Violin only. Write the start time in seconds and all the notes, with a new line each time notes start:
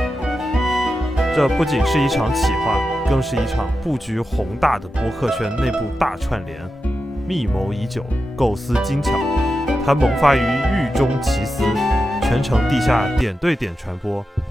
0.19 F#4
0.24 D4
0.41 D#4
0.57 F#4
1.17 B3
1.49 D4
1.64 E4
1.81 G4
2.13 D4
2.26 E4
2.44 G4
9.06 G4
9.22 E4
9.68 D4
10.00 B3
11.60 G#4
11.77 G4
12.24 F4
12.56 D#4